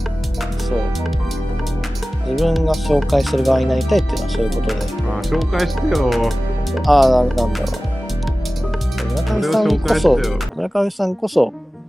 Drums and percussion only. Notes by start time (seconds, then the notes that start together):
0.06 cross-stick
0.24 kick, closed hi-hat
0.34 tambourine
0.42 clap
0.52 closed hi-hat
0.60 cross-stick, closed hi-hat
0.95 closed hi-hat
1.06 cross-stick
1.13 kick
1.31 closed hi-hat, tambourine
1.59 cross-stick
1.67 closed hi-hat
1.85 clap
1.95 closed hi-hat, tambourine
2.03 cross-stick, closed hi-hat
2.13 kick
2.38 closed hi-hat
2.56 kick, cross-stick
2.74 closed hi-hat, tambourine
2.84 tambourine
3.02 cross-stick
3.10 kick, closed hi-hat
3.20 tambourine
3.27 clap
3.38 closed hi-hat
3.45 closed hi-hat
3.56 cross-stick
3.81 closed hi-hat
3.99 kick
4.17 closed hi-hat, tambourine
4.35 cross-stick
4.52 closed hi-hat
4.70 clap
4.81 cross-stick, closed hi-hat, tambourine
4.88 closed hi-hat
4.99 kick
5.24 closed hi-hat
5.34 cross-stick
5.42 kick
5.60 closed hi-hat, tambourine
5.70 tambourine
5.77 cross-stick
5.95 kick, closed hi-hat
6.13 clap
6.24 closed hi-hat
6.31 cross-stick, closed hi-hat
6.67 closed hi-hat
6.77 cross-stick
6.84 kick
7.02 closed hi-hat, tambourine
7.31 cross-stick
7.38 closed hi-hat
7.56 clap
7.67 closed hi-hat, tambourine
7.74 cross-stick, closed hi-hat
7.84 kick
8.10 closed hi-hat
8.27 kick, cross-stick
8.45 closed hi-hat, tambourine
8.56 tambourine
8.74 cross-stick
8.81 kick, closed hi-hat
8.92 tambourine
8.99 clap
9.10 closed hi-hat
9.17 closed hi-hat
9.28 cross-stick, clap
9.53 closed hi-hat
9.70 kick
9.88 closed hi-hat, tambourine
10.06 cross-stick
10.24 closed hi-hat
10.42 clap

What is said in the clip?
そう自分が紹介する側になりたいっていうのはそういうことであ紹介してよ。ああななんだろうな、うん村上さん紹こそ。村上さんこそ